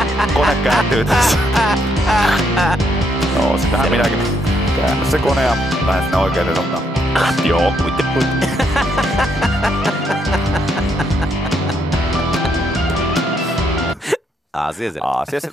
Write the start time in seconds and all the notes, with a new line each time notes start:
Already playing: C2 C3 G3 C4
0.08 closed hi-hat
0.29 G1 G2 D3 G3, kick, closed hi-hat
0.50 closed hi-hat
0.70 A#1 A#2 F3 A#3, snare, clap, closed hi-hat
0.92 G1 G2 D3, closed hi-hat
1.11 G1 G2 D3 G3, kick, closed hi-hat
1.34 C2 C3 G3 C4, kick, closed hi-hat
1.54 snare, clap, closed hi-hat
1.76 closed hi-hat
1.97 G1 G2 D3 G3, kick, crash
2.18 closed hi-hat
2.38 A#1 A#2 F3 A#3, snare, clap, closed hi-hat
2.59 G1 G2 D3, closed hi-hat
2.79 G1 G2 D3 G3, kick, closed hi-hat
2.99 C2 C3 G3 C4, kick, closed hi-hat
3.22 snare, clap, closed hi-hat
3.42 closed hi-hat
3.62 G1 G2 D3 G3, kick, closed hi-hat
3.83 closed hi-hat
4.03 A#1 A#2 F3 A#3, snare, clap, closed hi-hat
4.25 G1 G2 D3, closed hi-hat
4.47 G1 G2 D3 G3, kick, closed hi-hat
4.67 C2 C3 G3 C4, kick, closed hi-hat
4.87 C2 C3 G3 C4, clap, closed hi-hat, high tom
5.09 kick, closed hi-hat
5.19 floor tom
5.28 C2 C3 E3 G3 C4 E4, kick, closed hi-hat, crash
5.50 C3 E3 G5, closed hi-hat
5.71 C3 E3 G3 D5, snare, closed hi-hat
5.82 C2, kick
5.92 C3 E3 G5, closed hi-hat
6.13 C3 E3 D5, kick, closed hi-hat
6.32 C2 C3 E3 G3 E5, closed hi-hat
6.54 C3 E3, snare, closed hi-hat
6.75 C3 E3, closed hi-hat
6.94 C3 E3 G3 C4 E4, kick, closed hi-hat
7.16 C3 E3 G5, closed hi-hat
7.37 C3 E3 G3 D5, snare, closed hi-hat
7.48 C2, kick
7.58 C3 E3 G5, snare, closed hi-hat
7.79 C2 C3 E3 D5, kick, closed hi-hat
7.99 C2 C3 E3 G3 G5, closed hi-hat
8.20 C3 E3, snare, closed hi-hat
8.40 C3 E3, closed hi-hat
8.60 G1 G2 D3 G3 B3 D4, kick, closed hi-hat
8.80 G2 D3 D5, snare, closed hi-hat
8.98 G2 D3 G3
9.03 G5, snare, closed hi-hat
9.13 G1, kick
9.21 G2 D3, closed hi-hat
9.35 snare
9.42 G2 D3 F5, kick, closed hi-hat
9.63 G1 G2 D3 G3 D5, closed hi-hat
9.85 G2 D3 F5, snare, closed hi-hat
10.05 G2 D3 G5, closed hi-hat
10.25 G2 D3 G3 B3 D4, kick, closed hi-hat
10.46 G2 D3, kick, closed hi-hat
10.68 G2 D3 G3, snare, closed hi-hat
10.79 G1, kick
10.89 G2 D3, closed hi-hat
11.01 snare
11.10 G1 G2 D3, kick, closed hi-hat
11.31 G1 G2 D3 G3, closed hi-hat
11.51 F#2 G2 D3, snare, closed hi-hat
11.72 E2 G2 D3, closed hi-hat
11.92 E1 E2 B2 E3 G3 B3 E4, kick, closed hi-hat
12.12 E2 B2 E3 G3 B3 E4 D5, snare, closed hi-hat
12.32 E2 B2 E3 G3 B3 E4 G5, snare, clap, closed hi-hat
12.44 E1, kick
12.54 E2 B2 E3 G3 B3 E4, snare, closed hi-hat
12.75 E2 B2 E3 G3 B3 E4 F5, kick, closed hi-hat
12.95 E1 E2 B2 E3 G3 B3 E4 D5, closed hi-hat
13.16 E2 B2 E3 G3 B3 E4 F5, snare, clap, closed hi-hat
13.36 E2 B2 E3 G3 B3 E4 E5, closed hi-hat
13.57 E2 B2 E3 G3 B3 E4, kick, closed hi-hat
13.78 E2 B2 E3 G3 B3 E4 F5, snare, closed hi-hat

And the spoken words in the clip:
kone kääntyy tässä. No, sitähän Selvä. minäkin. Käännä se kone ja lähde sinne oikeaan suuntaan. Joo, kuitti. Kuitti. Asia selvä.